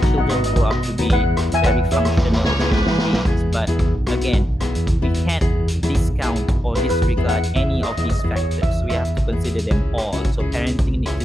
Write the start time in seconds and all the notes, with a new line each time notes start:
Already playing: D#5 F#5
0.02 B1 B3 D#4 F#4, kick, closed hi-hat
0.18 D#5 F#5
0.29 G#1 D#5, cross-stick, closed hi-hat
0.34 B4
0.38 D#5
0.44 D#5, closed hi-hat
0.54 D#5, kick, closed hi-hat
0.61 D#5
0.68 B2 D#5, cross-stick
0.83 closed hi-hat
0.98 D#2 B3 D#4 F#4, closed hi-hat
1.10 E2 B3 E4 G#4 B4 F#5, kick, closed hi-hat
1.37 cross-stick, closed hi-hat
1.52 E2 E5 G#5, closed hi-hat
1.64 B4 F#5, kick, cross-stick, closed hi-hat
1.91 E2 B3 E4 G#4 C#5 E5, closed hi-hat
2.05 cross-stick, closed hi-hat
2.17 kick, snare
2.32 snare
2.44 C#2 C#5, snare
2.59 B3 E4 G#4, snare
2.70 B4, kick, snare
2.86 E3, snare
2.98 snare
3.13 B1, snare
3.25 E2 B3 E4 G#4, kick, closed hi-hat
3.52 closed hi-hat
3.67 E2 B3 E4 G#4, closed hi-hat
3.79 kick, closed hi-hat
3.94 B1
4.07 B3 E4 F#4, cross-stick, closed hi-hat
4.21 closed hi-hat
4.33 B1, kick, closed hi-hat
4.60 B3 E4 G#4, cross-stick, closed hi-hat
4.75 E2, closed hi-hat
4.87 kick, closed hi-hat
5.02 E2 B3 E4 B4
5.14 closed hi-hat
5.29 closed hi-hat
5.41 E2 B3 E4 G#4, kick, closed hi-hat
5.68 closed hi-hat
5.83 E2 B3 E4 G#4, closed hi-hat
5.95 kick, closed hi-hat
6.10 B1
6.22 B3 E4 G#4, cross-stick, closed hi-hat
6.36 closed hi-hat
6.48 B1, kick, closed hi-hat
6.75 B3 E4 G#4 B4, cross-stick, closed hi-hat
6.90 E2 B4, closed hi-hat
7.02 kick, closed hi-hat
7.17 E2 B3 E4 G#4
7.28 F#5, closed hi-hat
7.43 closed hi-hat
7.56 E2 B3 E4 G#4 E5, kick, closed hi-hat
7.83 D#5, cross-stick, closed hi-hat
7.91 D#5
7.97 E2 B3 E4 G#4 D#5, closed hi-hat
8.04 D#5
8.09 D#5, kick, closed hi-hat
8.19 D#5
8.24 E2 B3 E4 G#4
8.36 C#5, closed hi-hat
8.51 closed hi-hat
8.62 E2 E5, kick, closed hi-hat
8.89 E2 B3 E4 B4 E5, cross-stick, closed hi-hat
9.05 closed hi-hat
9.17 kick, closed hi-hat
9.32 E2 B3 E4 G#4
9.44 closed hi-hat
9.58 closed hi-hat
9.71 C#2 C#4 E4 G#4, kick, closed hi-hat
9.98 cross-stick, closed hi-hat
10.12 C#2 C#4 E4 F#4, closed hi-hat
10.24 kick, closed hi-hat
10.40 C#2 C#4 E4 G#4
10.52 closed hi-hat
10.66 closed hi-hat
10.79 C#2, kick, closed hi-hat
11.06 C#2 C#4 E4 G#4 E5, cross-stick, closed hi-hat
11.20 closed hi-hat